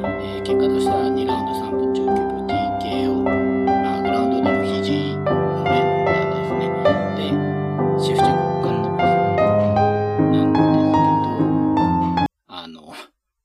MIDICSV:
0, 0, Header, 1, 2, 480
1, 0, Start_track
1, 0, Tempo, 818554
1, 1239, Tempo, 797872
1, 2669, Time_signature, 12, 3, 24, 8
1, 4119, Tempo, 873362
1, 5079, Tempo, 764331
1, 6039, Tempo, 808625
1, 7278, End_track
2, 0, Start_track
2, 0, Title_t, "Grand piano"
2, 0, Program_c, 0, 0
2, 0, Control_c, 0, 64, 127
2, 0, Note_on_c, 0, 36, 39
2, 0, Note_on_c, 0, 72, 58
2, 23, Note_on_c, 0, 76, 60
2, 41, Note_on_c, 0, 43, 29
2, 284, Note_on_c, 0, 55, 31
2, 287, Note_on_c, 0, 60, 33
2, 288, Note_on_c, 0, 67, 36
2, 428, Note_off_c, 0, 43, 0
2, 502, Note_off_c, 0, 55, 0
2, 503, Note_off_c, 0, 60, 0
2, 503, Note_off_c, 0, 67, 0
2, 506, Note_on_c, 0, 79, 65
2, 516, Note_off_c, 0, 76, 0
2, 525, Note_on_c, 0, 55, 31
2, 526, Note_on_c, 0, 60, 31
2, 528, Note_on_c, 0, 67, 32
2, 743, Note_off_c, 0, 55, 0
2, 744, Note_off_c, 0, 60, 0
2, 745, Note_off_c, 0, 67, 0
2, 756, Note_on_c, 0, 81, 66
2, 757, Note_off_c, 0, 79, 0
2, 772, Note_on_c, 0, 55, 30
2, 997, Note_off_c, 0, 55, 0
2, 1005, Note_on_c, 0, 60, 29
2, 1006, Note_on_c, 0, 55, 31
2, 1012, Note_on_c, 0, 67, 34
2, 1216, Note_off_c, 0, 36, 0
2, 1216, Note_off_c, 0, 60, 0
2, 1217, Note_off_c, 0, 55, 0
2, 1217, Note_on_c, 0, 79, 57
2, 1220, Note_off_c, 0, 67, 0
2, 1234, Note_off_c, 0, 81, 0
2, 1235, Note_on_c, 0, 36, 34
2, 1466, Note_off_c, 0, 79, 0
2, 1468, Note_on_c, 0, 77, 66
2, 1485, Note_on_c, 0, 43, 33
2, 1721, Note_on_c, 0, 55, 34
2, 1724, Note_on_c, 0, 60, 32
2, 1727, Note_on_c, 0, 67, 35
2, 1865, Note_off_c, 0, 43, 0
2, 1931, Note_on_c, 0, 76, 66
2, 1935, Note_off_c, 0, 55, 0
2, 1937, Note_off_c, 0, 60, 0
2, 1939, Note_off_c, 0, 67, 0
2, 1950, Note_on_c, 0, 55, 33
2, 1952, Note_off_c, 0, 77, 0
2, 1955, Note_on_c, 0, 60, 34
2, 1956, Note_on_c, 0, 67, 38
2, 2167, Note_off_c, 0, 55, 0
2, 2170, Note_off_c, 0, 60, 0
2, 2170, Note_off_c, 0, 67, 0
2, 2178, Note_on_c, 0, 79, 75
2, 2182, Note_off_c, 0, 76, 0
2, 2193, Note_on_c, 0, 55, 37
2, 2403, Note_on_c, 0, 77, 66
2, 2418, Note_off_c, 0, 55, 0
2, 2422, Note_off_c, 0, 79, 0
2, 2427, Note_on_c, 0, 55, 34
2, 2427, Note_on_c, 0, 60, 35
2, 2430, Note_on_c, 0, 67, 36
2, 2632, Note_on_c, 0, 43, 50
2, 2643, Note_off_c, 0, 36, 0
2, 2643, Note_off_c, 0, 55, 0
2, 2644, Note_off_c, 0, 60, 0
2, 2645, Note_off_c, 0, 67, 0
2, 2649, Note_on_c, 0, 76, 74
2, 2656, Note_off_c, 0, 77, 0
2, 2681, Control_c, 0, 64, 0
2, 2684, Note_off_c, 0, 72, 0
2, 2768, Control_c, 0, 64, 127
2, 2908, Note_on_c, 0, 50, 35
2, 3135, Note_on_c, 0, 74, 68
2, 3143, Note_off_c, 0, 76, 0
2, 3157, Note_on_c, 0, 53, 39
2, 3158, Note_on_c, 0, 59, 37
2, 3160, Note_on_c, 0, 67, 41
2, 3295, Note_off_c, 0, 50, 0
2, 3372, Note_off_c, 0, 53, 0
2, 3372, Note_on_c, 0, 77, 77
2, 3373, Note_off_c, 0, 59, 0
2, 3374, Note_off_c, 0, 67, 0
2, 3385, Note_off_c, 0, 74, 0
2, 3393, Note_on_c, 0, 53, 41
2, 3398, Note_on_c, 0, 59, 39
2, 3398, Note_on_c, 0, 67, 44
2, 3614, Note_off_c, 0, 53, 0
2, 3616, Note_off_c, 0, 59, 0
2, 3616, Note_off_c, 0, 67, 0
2, 3617, Note_on_c, 0, 76, 75
2, 3627, Note_off_c, 0, 77, 0
2, 3635, Note_on_c, 0, 53, 40
2, 3869, Note_off_c, 0, 53, 0
2, 3878, Note_on_c, 0, 53, 39
2, 3880, Note_on_c, 0, 59, 39
2, 3881, Note_on_c, 0, 67, 43
2, 4078, Note_off_c, 0, 43, 0
2, 4090, Note_on_c, 0, 74, 81
2, 4096, Note_off_c, 0, 53, 0
2, 4097, Note_off_c, 0, 59, 0
2, 4097, Note_off_c, 0, 67, 0
2, 4110, Note_off_c, 0, 76, 0
2, 4111, Note_on_c, 0, 43, 43
2, 4343, Note_on_c, 0, 50, 40
2, 4604, Note_on_c, 0, 53, 38
2, 4604, Note_on_c, 0, 59, 41
2, 4607, Note_on_c, 0, 67, 44
2, 4748, Note_off_c, 0, 50, 0
2, 4825, Note_on_c, 0, 79, 92
2, 4829, Note_off_c, 0, 53, 0
2, 4829, Note_off_c, 0, 59, 0
2, 4831, Note_off_c, 0, 67, 0
2, 4836, Note_off_c, 0, 74, 0
2, 4846, Note_on_c, 0, 53, 43
2, 4848, Note_on_c, 0, 59, 46
2, 4848, Note_on_c, 0, 67, 50
2, 5057, Note_off_c, 0, 53, 0
2, 5057, Note_off_c, 0, 59, 0
2, 5058, Note_off_c, 0, 67, 0
2, 5074, Note_on_c, 0, 53, 48
2, 5296, Note_on_c, 0, 77, 78
2, 5305, Note_off_c, 0, 53, 0
2, 5311, Note_off_c, 0, 79, 0
2, 5314, Note_on_c, 0, 53, 42
2, 5318, Note_on_c, 0, 59, 38
2, 5320, Note_on_c, 0, 67, 44
2, 5532, Note_off_c, 0, 43, 0
2, 5532, Note_off_c, 0, 53, 0
2, 5534, Note_off_c, 0, 59, 0
2, 5535, Note_off_c, 0, 67, 0
2, 5538, Note_on_c, 0, 75, 81
2, 5547, Note_off_c, 0, 77, 0
2, 5560, Note_on_c, 0, 44, 52
2, 5573, Control_c, 0, 64, 0
2, 5656, Control_c, 0, 64, 127
2, 5780, Note_on_c, 0, 79, 84
2, 5787, Note_off_c, 0, 75, 0
2, 5800, Note_on_c, 0, 56, 41
2, 6043, Note_on_c, 0, 51, 45
2, 6045, Note_on_c, 0, 63, 43
2, 6046, Note_on_c, 0, 60, 43
2, 6180, Note_off_c, 0, 56, 0
2, 6251, Note_off_c, 0, 51, 0
2, 6252, Note_off_c, 0, 60, 0
2, 6252, Note_off_c, 0, 63, 0
2, 6260, Note_on_c, 0, 80, 74
2, 6264, Note_off_c, 0, 79, 0
2, 6278, Note_on_c, 0, 51, 44
2, 6282, Note_on_c, 0, 60, 44
2, 6282, Note_on_c, 0, 63, 45
2, 6489, Note_off_c, 0, 51, 0
2, 6491, Note_off_c, 0, 60, 0
2, 6491, Note_off_c, 0, 63, 0
2, 6491, Note_on_c, 0, 82, 83
2, 6503, Note_off_c, 0, 80, 0
2, 6511, Note_on_c, 0, 51, 38
2, 6748, Note_off_c, 0, 51, 0
2, 6757, Note_on_c, 0, 51, 40
2, 6759, Note_on_c, 0, 60, 42
2, 6763, Note_on_c, 0, 63, 43
2, 6972, Note_off_c, 0, 44, 0
2, 6975, Note_off_c, 0, 51, 0
2, 6976, Note_off_c, 0, 60, 0
2, 6978, Note_off_c, 0, 63, 0
2, 6985, Note_on_c, 0, 81, 78
2, 6987, Note_off_c, 0, 82, 0
2, 7004, Note_on_c, 0, 41, 50
2, 7009, Control_c, 0, 64, 0
2, 7117, Control_c, 0, 64, 127
2, 7224, Note_on_c, 0, 80, 84
2, 7234, Note_off_c, 0, 81, 0
2, 7247, Note_on_c, 0, 50, 37
2, 7278, Note_off_c, 0, 41, 0
2, 7278, Note_off_c, 0, 50, 0
2, 7278, Note_off_c, 0, 80, 0
2, 7278, End_track
0, 0, End_of_file